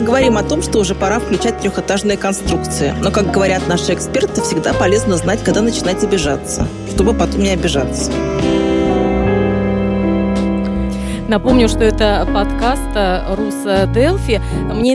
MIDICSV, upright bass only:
0, 0, Header, 1, 3, 480
1, 0, Start_track
1, 0, Tempo, 1127820
1, 1050, Time_signature, 4, 2, 24, 8
1, 6313, End_track
2, 0, Start_track
2, 0, Title_t, "Upright bass"
2, 0, Program_c, 0, 32
2, 0, Note_on_c, 0, 41, 51
2, 76, Note_off_c, 0, 41, 0
2, 87, Note_on_c, 0, 37, 60
2, 876, Note_off_c, 0, 37, 0
2, 1044, Note_on_c, 0, 39, 72
2, 1990, Note_off_c, 0, 39, 0
2, 2005, Note_on_c, 0, 32, 68
2, 2630, Note_off_c, 0, 32, 0
2, 2649, Note_on_c, 0, 39, 51
2, 2797, Note_off_c, 0, 39, 0
2, 2808, Note_on_c, 0, 44, 55
2, 2957, Note_off_c, 0, 44, 0
2, 2962, Note_on_c, 0, 37, 78
2, 3588, Note_off_c, 0, 37, 0
2, 3610, Note_on_c, 0, 39, 49
2, 3758, Note_off_c, 0, 39, 0
2, 3765, Note_on_c, 0, 35, 57
2, 3916, Note_off_c, 0, 35, 0
2, 3923, Note_on_c, 0, 32, 65
2, 4549, Note_off_c, 0, 32, 0
2, 4571, Note_on_c, 0, 35, 50
2, 4718, Note_off_c, 0, 35, 0
2, 4735, Note_on_c, 0, 28, 56
2, 4881, Note_off_c, 0, 28, 0
2, 4893, Note_on_c, 0, 29, 78
2, 5678, Note_off_c, 0, 29, 0
2, 5854, Note_on_c, 0, 34, 67
2, 6313, Note_off_c, 0, 34, 0
2, 6313, End_track
3, 0, Start_track
3, 0, Title_t, "Muted upright bass strokes"
3, 891, Note_on_c, 9, 29, 33
3, 933, Note_off_c, 9, 29, 0
3, 5697, Note_on_c, 9, 29, 33
3, 5740, Note_off_c, 9, 29, 0
3, 6313, End_track
0, 0, End_of_file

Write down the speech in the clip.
говорим о том, что уже пора включать трехэтажные конструкции. Но, как говорят наши эксперты, всегда полезно знать, когда начинать обижаться, чтобы потом не обижаться. Напомню, что это подкаст э, Рус Делфи. Мне